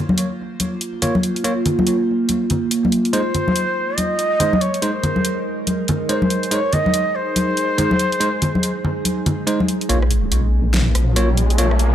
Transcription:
Already playing: A#3 F4 C5
0.09 high conga
0.18 closed hi-hat
0.60 closed hi-hat, high conga
0.81 closed hi-hat
1.02 A#3 F4 C#5, closed hi-hat, low conga
1.15 high conga
1.23 closed hi-hat
1.36 closed hi-hat
1.44 A#3 F4 C#5, closed hi-hat
1.66 closed hi-hat, low conga
1.79 high conga
1.87 closed hi-hat
2.29 closed hi-hat, high conga
2.50 closed hi-hat, low conga
2.71 closed hi-hat
2.85 high conga
2.92 closed hi-hat
3.05 closed hi-hat
3.13 G#3 D#4 A#4 C5, closed hi-hat
3.35 closed hi-hat, low conga
3.48 high conga
3.56 closed hi-hat
3.97 D#5, closed hi-hat, high conga
4.19 closed hi-hat
4.40 G#3 D#4 C5, closed hi-hat, low conga
4.53 high conga
4.61 C#5, closed hi-hat
4.74 closed hi-hat
4.82 G#3 D#4 C5, closed hi-hat
5.03 closed hi-hat, low conga
5.16 high conga
5.25 closed hi-hat
5.67 closed hi-hat, high conga
5.88 closed hi-hat, low conga
6.09 G#3 D#4 C5 C#5, closed hi-hat
6.13 C5
6.22 high conga
6.30 closed hi-hat
6.43 closed hi-hat
6.51 G#3 D#4 G#4 C5 C#5, closed hi-hat
6.73 D#5, closed hi-hat, low conga
6.86 high conga
6.94 closed hi-hat
7.15 C5
7.36 closed hi-hat, high conga
7.57 closed hi-hat
7.78 G#3 D#4 C5, closed hi-hat, low conga
7.91 high conga
7.99 closed hi-hat
8.12 closed hi-hat
8.20 G#3 D#4 C5, closed hi-hat
8.42 closed hi-hat, low conga
8.55 high conga
8.63 closed hi-hat
8.85 low conga
9.05 closed hi-hat, high conga
9.26 closed hi-hat, low conga
9.47 G#3 D#4 C5, closed hi-hat
9.60 high conga
9.68 closed hi-hat
9.81 closed hi-hat
9.89 A#1 A#3 C#4 F4 C#5, closed hi-hat, riser
10.02 cross-stick
10.11 closed hi-hat
10.32 A#1, closed hi-hat
10.74 snare, closed hi-hat
10.95 A#1, cross-stick, closed hi-hat
11.16 A#3 F4 C#5, closed hi-hat
11.37 closed hi-hat
11.50 closed hi-hat
11.58 A#3 F4 C#5, closed hi-hat
11.71 cross-stick
11.79 closed hi-hat

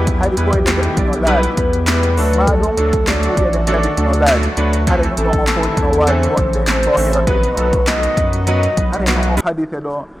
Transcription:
Already playing: E2 B2 E3 G3 B3 E4 G4 B4
0.07 kick, closed hi-hat
0.23 closed hi-hat
0.37 E2 G3 B3 E4 G4 B4, closed hi-hat
0.53 kick, closed hi-hat
0.67 G3 B3 E4 A4, snare, clap, closed hi-hat
0.83 closed hi-hat
0.97 B1 G3 B3 E4 D5, kick, closed hi-hat
1.13 closed hi-hat
1.27 G3 B3 E4 B4, closed hi-hat
1.43 closed hi-hat
1.57 E2 G3 B3 E4 B4, kick, closed hi-hat
1.73 closed hi-hat
1.87 G3 B3 E4 B4, snare, clap, closed hi-hat
2.03 closed hi-hat
2.17 D2 D3 F#3 A3 D4 F#4 A4, open hi-hat
2.33 closed hi-hat
2.47 A4, kick, closed hi-hat
2.63 closed hi-hat
2.77 D2 F#3 A3 D4 A4, closed hi-hat
2.93 kick, closed hi-hat
3.07 F#3 A3 D4 A4 D5, snare, clap, closed hi-hat
3.23 closed hi-hat
3.37 A1 F#3 A3 D4 A4, kick, closed hi-hat
3.53 closed hi-hat
3.67 F#3 A3 D4 A4 D5, closed hi-hat
3.83 closed hi-hat
3.97 D2 F#3 A3 D4 A4, closed hi-hat
4.13 closed hi-hat
4.27 F#3 A3 D4 A4, snare, clap, closed hi-hat
4.43 closed hi-hat
4.57 D2 F#3 A3 D4 B4, closed hi-hat
4.73 closed hi-hat
4.87 E3 A3 C4 E4 A4, kick, closed hi-hat
5.03 closed hi-hat
5.17 A1 E3 A3 C4 A4, closed hi-hat
5.33 kick, closed hi-hat
5.47 E3 A3 C4 A4, snare, clap, closed hi-hat
5.63 closed hi-hat
5.77 E2 E3 A3 C4 E4, kick, closed hi-hat
5.93 closed hi-hat
6.07 E3 A3 C4 A4 C5, closed hi-hat
6.23 closed hi-hat
6.37 A1 E3 A3 C4 A4, kick, closed hi-hat
6.53 closed hi-hat
6.67 E3 A3 C4 A4 C5, snare, clap, closed hi-hat
6.83 closed hi-hat
6.97 A1 E3 A3 C4 A4, open hi-hat
7.13 closed hi-hat
7.27 F#3 B3 D#4 F#4 B4, kick, closed hi-hat
7.43 closed hi-hat
7.57 B1 F#3 B3 D#4 A4, closed hi-hat
7.73 kick, closed hi-hat
7.87 F#3 B3 D#4 A4 D#5, snare, clap, closed hi-hat
8.03 closed hi-hat
8.17 F#2 F#3 B3 D#4 B4, kick, closed hi-hat
8.33 closed hi-hat
8.47 F#3 B3 D#4 B4 D#5, closed hi-hat
8.63 closed hi-hat
8.77 B1 F#3 B3 D#4 B4, kick, closed hi-hat
8.93 closed hi-hat
9.07 F#3 B3 D#4 B4, snare, clap, closed hi-hat
9.23 closed hi-hat
9.37 E2 E3 G3 B3 E4 G4 B4, open hi-hat

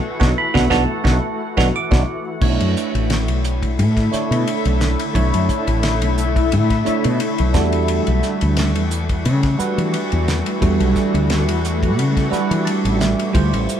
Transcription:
Already playing: E3 A3 F#4
0.20 B1 B3 D4 F#4, kick, snare
0.38 B5
0.54 B1 B3 D4 F#4, kick, snare
0.70 B1 B3 D4 F#4 A5, kick, snare
1.04 B1 B3 D4 F#4, kick, snare
1.57 B1 B3 D4 F#4, kick, snare
1.76 D6
1.91 B1 B3 D4 F#4, kick, snare
2.41 B1 D3 A3 D4 E4 C#5, kick, crash
2.60 F#2, ride
2.77 hi-hat pedal
2.95 A1, ride
3.10 snare, ride
3.28 B1, ride
3.44 hi-hat pedal
3.63 kick, ride
3.79 A2, ride
3.97 kick, snare, ride
4.11 A3 D4 E4 C#5, muted fretless electric bass stroke, snare, hi-hat pedal
4.31 B2, ride
4.48 ride
4.65 B1, ride
4.81 snare, hi-hat pedal
4.99 ride
5.13 B1 A3 D4 E4 C#5, kick, ride
5.34 F#2, ride
5.49 kick, hi-hat pedal
5.67 A1, ride
5.83 snare, ride
6.02 B1, ride
6.18 hi-hat pedal
6.36 kick, ride
6.52 A2, ride
6.70 kick, snare, ride
6.85 A3 D4 E4 C#5, muted fretless electric bass stroke, hi-hat pedal
7.04 B2, ride
7.20 ride
7.38 B1, ride
7.53 E2 E3 G3 D4 F#4 A4, kick, snare, hi-hat pedal
7.73 ride
7.88 ride
8.07 B1, ride
8.23 snare, hi-hat pedal
8.41 D2, ride
8.57 snare, ride
8.75 E2, ride
8.91 hi-hat pedal
9.09 kick, ride
9.25 C#3, ride
9.43 kick, snare, ride
9.57 G3 D4 F#4 B4, muted fretless electric bass stroke, hi-hat pedal
9.78 E3, ride
9.94 ride
10.12 E2, ride
10.28 F#4, snare, hi-hat pedal
10.46 ride
10.61 E2 G3 D4 F#4 A4, kick, ride
10.80 B1, ride
10.96 kick, snare, hi-hat pedal
11.14 D2, ride
11.30 snare, ride
11.48 E2, ride
11.64 hi-hat pedal
11.83 kick, ride
11.99 C#3, ride
12.17 kick, snare, ride
12.30 G3 D4 F#4 B4, muted fretless electric bass stroke, snare, hi-hat pedal
12.51 E3, ride
12.65 A5, ride
12.85 A1, ride
13.00 E5, snare, hi-hat pedal
13.19 ride
13.32 D2 C3 F3 G3 E4 F4 C5, kick, ride
13.53 A1, ride
13.69 hi-hat pedal

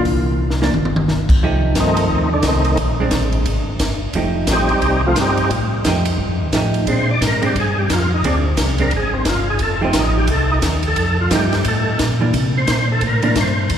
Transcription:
Already playing: E3 A#3 D4
0.05 C2, kick, open hi-hat
0.50 snare
0.62 E3 A#3 D4, snare
0.73 G1, mid tom
0.85 mid tom
0.96 mid tom
1.08 snare
1.29 kick, crash
1.42 C2 F3 A3 D#4 G4, kick
1.75 G2, kick, snare, hi-hat pedal, ride
1.80 D#3 A3 C4 D#4
1.97 ride
2.10 D#2, kick
2.34 D3 D4
2.43 C2, kick, snare, hi-hat pedal, ride
2.48 D#3 A3 C4 D#4
2.64 ride
2.77 A#1, kick, ride
3.00 G#3 C4 D4
3.11 A1, kick, snare, hi-hat pedal, ride
3.32 ride
3.46 G#1, kick, ride
3.79 G1, kick, snare, hi-hat pedal, ride
4.00 G1
4.13 F1 F3 A3 D#4 G4, kick, ride
4.47 A1 F3 A3, kick, snare, hi-hat pedal, ride
4.51 G3 C4 D#4 G4
4.68 A1, ride
4.82 C2, kick, ride
5.07 F3 A3 C4 F4
5.16 G2, kick, snare, hi-hat pedal, ride
5.21 G3 C4 D#4 G4
5.37 ride
5.50 A2, kick, ride
5.84 F2 F3 A3 D#4 G4, kick, snare, hi-hat pedal, ride
6.05 ride
6.18 G2, kick
6.29 F2
6.40 D#2
6.53 A2 F3 A3 D#4 G4, kick, snare, hi-hat pedal, ride
6.74 ride
6.86 A#2 G#3 C4 D4, kick, ride
6.93 C5
7.11 D5
7.21 G#2, kick, snare, hi-hat pedal, ride
7.27 A#4
7.42 G#3 C4 D4, ride
7.46 G4
7.55 G2, kick, ride
7.60 G#4
7.79 G4
7.89 F2 F4, kick, snare, hi-hat pedal, ride
8.14 D#4
8.23 D2 G#3 C4 D4, kick, ride
8.57 C2, kick, snare, hi-hat pedal, ride
8.78 G#3 C4 D4 A#4, ride
8.91 G#1, kick, ride
8.97 G#4
9.14 C4
9.25 G1 F4, kick, snare, hi-hat pedal, ride
9.50 G#4
9.59 F1 A4, kick, ride
9.81 F3 A3 C4 D#4 G4
9.93 A1, kick, snare, hi-hat pedal, ride
9.99 D#4
10.17 G4
10.27 C2 A4, kick, ride
10.52 D#4
10.62 D#2, kick, snare, hi-hat pedal, ride
10.83 ride
10.88 A4
10.96 F2, kick, ride
11.21 F4
11.30 G2 F3 A3 D#4 G4, kick, snare, hi-hat pedal, ride
11.35 G4
11.52 snare, ride
11.65 A2 A4, kick, ride
11.99 A#2, kick, snare, hi-hat pedal, ride
12.21 E3 A#3 D4
12.33 C3, kick, ride
12.58 C5
12.67 A#2, kick, snare, hi-hat pedal, ride
12.92 A4
13.01 A2, kick, ride
13.07 A#4
13.22 E3 A#3 D4, ride
13.35 G2, kick, snare, hi-hat pedal, ride
13.41 C5
13.70 E2, kick, ride

